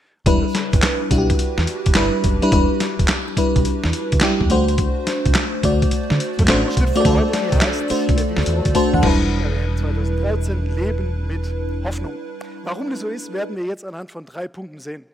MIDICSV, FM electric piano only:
0, 0, Header, 1, 2, 480
1, 0, Start_track
1, 0, Key_signature, 1, "minor"
1, 0, Tempo, 566038
1, 218, Time_signature, 4, 2, 24, 8
1, 11492, End_track
2, 0, Start_track
2, 0, Title_t, "FM electric piano"
2, 0, Program_c, 0, 5
2, 220, Note_on_c, 0, 55, 84
2, 224, Note_on_c, 0, 62, 70
2, 227, Note_on_c, 0, 64, 73
2, 230, Note_on_c, 0, 71, 87
2, 396, Control_c, 0, 64, 127
2, 696, Note_off_c, 0, 55, 0
2, 698, Note_off_c, 0, 62, 0
2, 700, Note_off_c, 0, 64, 0
2, 701, Note_off_c, 0, 71, 0
2, 938, Note_on_c, 0, 55, 73
2, 940, Note_on_c, 0, 62, 69
2, 946, Note_on_c, 0, 64, 68
2, 947, Note_on_c, 0, 66, 66
2, 1001, Note_on_c, 0, 67, 80
2, 1015, Note_off_c, 0, 66, 0
2, 1415, Note_off_c, 0, 55, 0
2, 1416, Note_off_c, 0, 62, 0
2, 1419, Note_off_c, 0, 64, 0
2, 1447, Note_off_c, 0, 67, 0
2, 1654, Note_on_c, 0, 55, 83
2, 1659, Note_on_c, 0, 62, 78
2, 1661, Note_on_c, 0, 64, 81
2, 1665, Note_on_c, 0, 71, 94
2, 1894, Note_off_c, 0, 55, 0
2, 1897, Note_off_c, 0, 62, 0
2, 1898, Note_off_c, 0, 64, 0
2, 1900, Note_off_c, 0, 71, 0
2, 2053, Note_on_c, 0, 55, 90
2, 2056, Note_on_c, 0, 62, 82
2, 2060, Note_on_c, 0, 64, 83
2, 2063, Note_on_c, 0, 71, 97
2, 2109, Note_off_c, 0, 55, 0
2, 2110, Note_off_c, 0, 62, 0
2, 2112, Note_off_c, 0, 64, 0
2, 2113, Note_off_c, 0, 71, 0
2, 2138, Note_on_c, 0, 55, 74
2, 2140, Note_on_c, 0, 62, 69
2, 2143, Note_on_c, 0, 64, 68
2, 2147, Note_on_c, 0, 71, 90
2, 2615, Note_off_c, 0, 55, 0
2, 2616, Note_off_c, 0, 62, 0
2, 2618, Note_off_c, 0, 64, 0
2, 2619, Note_off_c, 0, 71, 0
2, 2857, Note_on_c, 0, 55, 73
2, 2862, Note_on_c, 0, 62, 66
2, 2864, Note_on_c, 0, 64, 68
2, 2869, Note_on_c, 0, 71, 80
2, 3335, Note_off_c, 0, 55, 0
2, 3337, Note_off_c, 0, 62, 0
2, 3338, Note_off_c, 0, 64, 0
2, 3341, Note_off_c, 0, 71, 0
2, 3578, Note_on_c, 0, 55, 89
2, 3583, Note_on_c, 0, 62, 81
2, 3584, Note_on_c, 0, 64, 78
2, 3588, Note_on_c, 0, 67, 97
2, 3812, Note_off_c, 0, 62, 0
2, 3817, Note_off_c, 0, 55, 0
2, 3818, Note_on_c, 0, 57, 82
2, 3819, Note_off_c, 0, 64, 0
2, 3821, Note_off_c, 0, 67, 0
2, 3822, Note_on_c, 0, 62, 74
2, 3824, Note_on_c, 0, 66, 81
2, 3827, Note_on_c, 0, 72, 92
2, 3828, Control_c, 0, 64, 0
2, 3960, Control_c, 0, 64, 127
2, 4601, Note_off_c, 0, 57, 0
2, 4603, Note_off_c, 0, 62, 0
2, 4605, Note_off_c, 0, 66, 0
2, 4606, Note_off_c, 0, 72, 0
2, 4779, Note_on_c, 0, 57, 69
2, 4782, Note_on_c, 0, 62, 63
2, 4786, Note_on_c, 0, 66, 69
2, 4789, Note_on_c, 0, 74, 80
2, 5256, Note_off_c, 0, 57, 0
2, 5257, Note_off_c, 0, 62, 0
2, 5259, Note_off_c, 0, 66, 0
2, 5261, Note_off_c, 0, 74, 0
2, 5498, Note_on_c, 0, 57, 92
2, 5501, Note_on_c, 0, 62, 78
2, 5505, Note_on_c, 0, 66, 87
2, 5508, Note_on_c, 0, 72, 90
2, 5736, Note_off_c, 0, 57, 0
2, 5738, Note_off_c, 0, 62, 0
2, 5740, Note_off_c, 0, 66, 0
2, 5741, Note_off_c, 0, 72, 0
2, 5899, Note_on_c, 0, 57, 90
2, 5900, Note_on_c, 0, 62, 74
2, 5905, Note_on_c, 0, 66, 80
2, 5910, Note_on_c, 0, 74, 95
2, 5951, Note_off_c, 0, 57, 0
2, 5952, Note_off_c, 0, 62, 0
2, 5954, Note_off_c, 0, 66, 0
2, 5957, Note_off_c, 0, 74, 0
2, 5979, Note_on_c, 0, 57, 84
2, 5982, Note_on_c, 0, 62, 75
2, 5985, Note_on_c, 0, 66, 68
2, 5988, Note_on_c, 0, 69, 87
2, 6456, Note_off_c, 0, 57, 0
2, 6457, Note_off_c, 0, 62, 0
2, 6459, Note_off_c, 0, 66, 0
2, 6460, Note_off_c, 0, 69, 0
2, 6699, Note_on_c, 0, 57, 76
2, 6702, Note_on_c, 0, 62, 69
2, 6706, Note_on_c, 0, 66, 66
2, 6707, Note_on_c, 0, 72, 75
2, 7176, Note_off_c, 0, 57, 0
2, 7177, Note_off_c, 0, 62, 0
2, 7179, Note_off_c, 0, 66, 0
2, 7180, Note_off_c, 0, 72, 0
2, 7418, Note_on_c, 0, 57, 88
2, 7420, Note_on_c, 0, 62, 81
2, 7423, Note_on_c, 0, 81, 68
2, 7426, Note_on_c, 0, 66, 82
2, 7429, Note_on_c, 0, 72, 91
2, 7569, Note_off_c, 0, 81, 0
2, 7582, Note_on_c, 0, 78, 66
2, 7646, Note_on_c, 0, 55, 70
2, 7648, Note_off_c, 0, 62, 0
2, 7655, Note_off_c, 0, 78, 0
2, 7657, Note_off_c, 0, 57, 0
2, 7658, Note_on_c, 0, 62, 70
2, 7661, Note_off_c, 0, 66, 0
2, 7662, Note_off_c, 0, 72, 0
2, 7668, Control_c, 0, 64, 0
2, 7672, Note_on_c, 0, 64, 71
2, 7686, Note_on_c, 0, 71, 82
2, 7761, Control_c, 0, 64, 127
2, 7909, Control_c, 0, 64, 0
2, 8062, Control_c, 0, 64, 127
2, 10192, Note_off_c, 0, 55, 0
2, 10205, Note_off_c, 0, 62, 0
2, 10218, Note_off_c, 0, 64, 0
2, 10233, Note_off_c, 0, 71, 0
2, 11492, End_track
0, 0, End_of_file